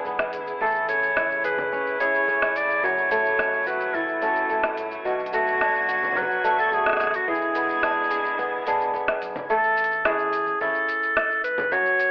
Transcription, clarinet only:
0.61 A4
0.89 C#5
1.45 B4
2.00 C#5
2.56 D5
2.84 C#5
3.11 C#5
3.67 B4
3.95 A4
5.34 F#4
6.17 B4
6.59 A4
6.74 G#4
7.16 F#4
7.29 G#4
9.50 A4
10.06 G#4
10.61 A4
11.44 B4
11.72 C#5

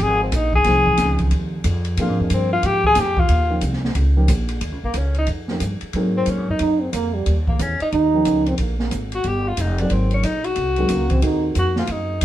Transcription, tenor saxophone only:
0.03 G#4
0.23 C4
0.36 D#4
0.55 G#4
2.00 F4
2.22 G#3
2.34 C4
2.53 F4
2.66 G4
2.86 G#4
3.00 G4
3.20 F4
4.85 A#3
4.97 C#4
5.19 D#4
6.17 C4
6.30 C#4
6.51 D#4
7.49 A#3
7.62 C#4
7.82 D#4
9.15 F#4
9.27 G4
9.48 F4
9.61 D#4
9.80 D4
9.92 C4
10.14 C#4
10.25 D#4
10.45 F#4
11.59 F#4
11.79 F4
11.91 D#4

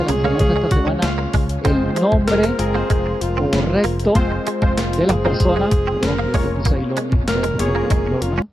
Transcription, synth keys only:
Already playing: C#3 G#3 C#4 F4 C#5
0.24 G#3 C#4 C#5 F5
1.64 G#3 C4 F4 C5
2.58 G#3 C4 F4 A#4
2.74 G#3 C4 F4 C5
4.15 G#3 C4 F4 C5
4.61 G#3 C4 F4 C5
5.24 G#3 C4 F4 C5
6.33 A#3 C#4 F4 C#5
7.59 A#3 C#4 F4 C#5
7.74 A#3 C#4 F4 A#4

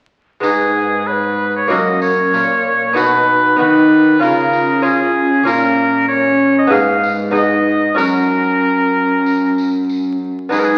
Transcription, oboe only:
0.44 G#4
1.07 B4
1.57 C#5
1.70 D#5
2.02 C#5
2.97 B4
3.59 B4
4.23 A#4
4.84 G#4
5.46 A#4
6.09 C#5
6.59 D#5
6.72 F5
7.35 D#5
7.98 A#4
10.52 G#4
10.59 A#4
10.64 G#4

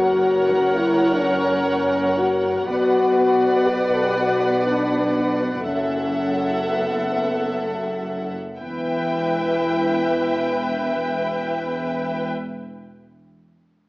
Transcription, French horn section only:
Already playing: F#4
0.75 E4
1.10 D4
1.20 C#4
2.18 F#4
2.69 F#4
3.67 B4
3.93 A4
4.04 G4
4.17 F#4
4.65 D4
5.65 C#4
6.64 B3
7.12 B3
7.61 A3
8.60 E3

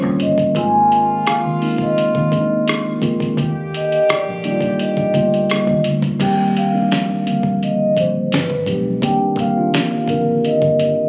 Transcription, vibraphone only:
Already playing: C#5
0.22 D#5
0.57 G#5
1.28 F5
1.83 D#5
3.77 D#5
4.11 D5
4.46 D5
4.81 D#5
6.22 G5
6.58 F5
7.64 D#5
7.99 C5
8.34 B4
9.05 G5
9.40 F5
10.46 D#5
10.81 D#5

